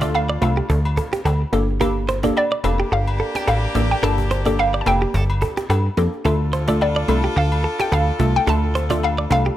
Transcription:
Already playing: D2 A3 D4 F4 A5, downlifter
0.01 A3 D4 F4 A4 D5, cajon bass, cajon slap
0.14 F5, cajon slap, high agogo, low woodblock
0.29 D5
0.41 C2 A3 D4 F4 A4 F5, cajon slap, high agogo
0.57 G4, cajon slap
0.70 D2 A4, cajon bass
0.85 high agogo
0.97 A4, cajon bass
1.13 G4, cajon slap
1.25 D2 A4, cajon slap, high agogo, low woodblock
1.53 G1 A#3 D4 G4 A4, cajon slap
1.68 cajon slap
1.80 A#3 D4 G4 A4 A#4, cajon bass, high agogo
2.09 C5, cajon slap
2.23 A#3 D4 G4 A4 D5, cajon bass, cajon slap
2.36 D5, cajon slap, high agogo, low woodblock
2.52 D5
2.64 F1 A#3 D4 G4 A4, cajon slap, high agogo
2.79 G4, cajon slap
2.92 G1 A4 F5, cajon slap
3.08 high agogo
3.20 A4, cajon slap
3.35 G4 G5, cajon slap
3.47 A1 A4 F5, cajon slap, high agogo, low woodblock
3.75 A1 A#3 D4 G4 A4, cajon bass, cajon slap
3.90 G5, cajon slap
4.03 G1 A#3 D4 G4 A4 A#4 A5, cajon bass, high agogo
4.18 cajon bass
4.31 C5, cajon slap
4.45 A#3 D4 G4 A4 D5, cajon bass, cajon slap
4.59 F5, cajon slap, high agogo, low woodblock
4.74 D5
4.81 A5
4.86 F1 A#3 D4 G4 A4 G5, cajon slap, high agogo
5.01 G4, cajon slap
5.14 G1 A4, cajon bass
5.30 high agogo
5.42 A4, cajon bass
5.57 G4, cajon slap
5.70 G2 A4, cajon slap, high agogo, low woodblock
5.97 F2 A#3 D4 G4 A4, cajon slap
6.12 cajon slap
6.25 D2 A3 D4 F4 A4, cajon bass, high agogo
6.53 C5, cajon slap
6.68 A3 D4 F4 A4 D5, cajon bass, cajon slap
6.81 D5, cajon slap, high agogo, low woodblock
6.96 D5
7.08 C2 A3 D4 F4 A4, cajon slap, high agogo
7.24 G4, cajon slap
7.36 D2 A4 F5, cajon slap
7.52 high agogo
7.64 A4, cajon slap
7.80 G4 G5, cajon slap
7.92 D2 A4 F5, cajon slap, high agogo, low woodblock
8.19 C2 A3 D4 F4 A4, cajon bass, cajon slap
8.35 G5, cajon slap
8.47 D2 A3 D4 F4 A4 A5, cajon bass, high agogo
8.75 C5, cajon slap
8.90 A3 D4 F4 A4 D5, cajon bass, cajon slap
9.03 F5, cajon slap, high agogo, low woodblock
9.18 D5
9.30 C2 A3 D4 F4 A4 F5, cajon slap, high agogo
9.46 G4, cajon slap

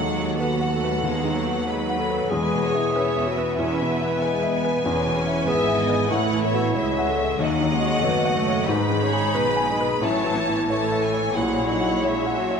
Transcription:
Already playing: D#2 D#3 G#3 A4 F#5
0.07 F#3
0.18 F#4
0.39 F#3 B3 F#4 B4 F#5
0.61 F#5
0.73 A3
0.84 B4
1.03 D#2 G#3 B3 D#4
1.25 D#3
1.36 F#3
1.47 F#4
1.67 F#3 G#3 B4 B5
1.90 F#5
1.99 F#3 A4
2.10 B4
2.30 E1 E2 G#3 G#4 B4 G#5
2.54 B2
2.63 B3 C#5
2.75 E4
2.95 B3 C#4 B4 C#5 E5
3.17 E5
3.27 F#4 B4
3.38 B4
3.57 E2 B3 C#4 E4 E5
3.81 B2
3.89 B3
4.01 E4
4.22 G#3 B4 G#5
4.43 E5
4.52 G#5
4.65 B4
4.84 E1 E2 G#3 C#4 B4
5.06 B2
5.15 C#4
5.27 E4
5.47 G#1 G#2 B3 G#4 B4 E5
5.67 E5
5.79 D#5
5.89 B4
6.10 A1 A2 A3 E4 C#5 F#5
6.32 E3
6.44 B3 E5
6.54 F#4
6.75 C#2 G#3 C#4 C#5 E5
6.99 F#5
7.08 A4
7.18 C#5
7.39 D#2 F#3 D#4 D#5 F#5
7.60 D#3
7.71 G#3 C#4
7.82 F#4
8.03 F#1 F#2 A3 B3 F#4 C#5
8.25 F#5
8.36 A3
8.47 C#5
8.68 G#1 G#2 G#3 D#4 B4 B5
8.90 D#3
9.02 C#4 C#5
9.13 G#4
9.34 B1 B2 B3 B4
9.39 B4
9.57 G#5
9.70 D#4 G#4 B4
9.81 B4
10.02 A1 A2 F#3 C#4 C#5 A5
10.25 E3
10.36 E3 B3
10.48 E4
10.69 E3 A3 A4 C#5 A5
10.92 E5
11.03 G#5
11.14 C#5
11.35 A#1 A#2 F#3 C#4 E4 C#5 F#5
11.60 A#2
11.69 D#4 F#5
11.80 F#4
12.03 G#3 C#4 C#5 E5
12.26 F#5
12.38 F#3 F#4
12.51 C#5

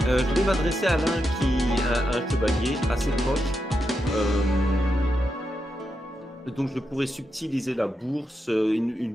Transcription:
Already playing: F#3 A3 B3 E4 A4 B4 C#5 F#5 G#5 B5
0.00 F#1 A3 E4 F#4 G#4 C#5, kick, closed hi-hat
0.18 C#5, closed hi-hat
0.26 A3 E4 F#4 G#4
0.30 C#5
0.36 F#5, snare, closed hi-hat
0.54 B3, snare, closed hi-hat
0.71 B4, closed hi-hat
0.89 B4, kick, closed hi-hat
0.99 snare
1.07 B5, snare, closed hi-hat
1.16 kick
1.24 C#2 F#4, snare, closed hi-hat
1.41 F#1 A3 E4 F#4 G#4 B4 C#5, kick, closed hi-hat
1.60 F#5, closed hi-hat
1.67 A3 E4 F#4 G#5
1.71 C#5
1.77 A4, snare, closed hi-hat
1.95 C#5, closed hi-hat
2.13 F#4, closed hi-hat
2.30 C#5, kick, closed hi-hat
2.48 C#2 F#5, snare, closed hi-hat
2.57 kick
2.66 B3, closed hi-hat
2.75 snare
2.82 F#1 A3 E4 F#4 G#4 B4 C#5, kick, closed hi-hat
3.01 B4, closed hi-hat
3.08 A3 E4 F#4 G#4
3.12 C#5
3.18 B5, snare, closed hi-hat
3.36 F#4, snare, closed hi-hat
3.46 snare
3.54 B4, closed hi-hat
3.70 F#1 A3 E4 F#4 A4 D#5 G#5, kick, closed hi-hat
3.81 snare
3.89 B4, snare, closed hi-hat
3.99 kick
4.03 B1 B3 D4 F#4 A4 B4 C#5, kick, crash
4.08 A4 C#5

